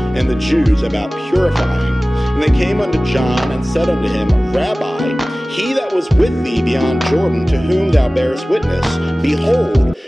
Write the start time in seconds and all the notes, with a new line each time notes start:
Already playing: B1 D#3 A#3 B3 C#4 F#4 G#4 A#4 G#5 C#6 D#6
0.20 D#4, kick, closed hi-hat
0.45 closed hi-hat
0.65 C#4, kick, closed hi-hat
0.90 closed hi-hat
1.11 G#4, closed hi-hat
1.35 F#1 B4, closed hi-hat
1.56 B1 A#4, clap, closed hi-hat
1.81 closed hi-hat
2.02 G#4, closed hi-hat
2.26 closed hi-hat
2.47 B1 D#3 A#3 B3 C#4 F#4 G#4, kick, closed hi-hat
2.93 B1, closed hi-hat
3.16 D#3 A#3 B3 C#4 G#4, closed hi-hat
3.38 clap, closed hi-hat
3.84 G#4, closed hi-hat
4.08 closed hi-hat
4.29 F#4, kick, closed hi-hat
4.54 closed hi-hat
4.75 G#4, closed hi-hat
4.99 D#3 A#3 B3 C#4 G#4 B4, closed hi-hat
5.20 A#4, clap, closed hi-hat
5.45 closed hi-hat
5.66 G#4 F#5 D#6, closed hi-hat
5.90 closed hi-hat
6.11 E2 E3 G#3 B3 D#4 F#4, kick, closed hi-hat
6.57 E2, closed hi-hat
6.80 E3 G#3 B3 D#4 F#4, closed hi-hat
7.02 clap, closed hi-hat
7.48 D#4, kick, closed hi-hat
7.55 E4
7.63 D#4
7.72 closed hi-hat
7.93 C#4, kick, closed hi-hat
8.17 closed hi-hat
8.39 G#4, closed hi-hat
8.63 E1 B4, closed hi-hat
8.84 E2 A#4, clap, closed hi-hat
9.08 closed hi-hat
9.23 A#4
9.29 G#4, closed hi-hat
9.54 closed hi-hat
9.74 E2 E3 G#3 B3 E4 F#4 D#5, kick, closed hi-hat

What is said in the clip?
and the Jews about purifying. And they came unto John and said unto him, Rabbi, he that was with thee beyond Jordan, to whom thou bearest witness, behold,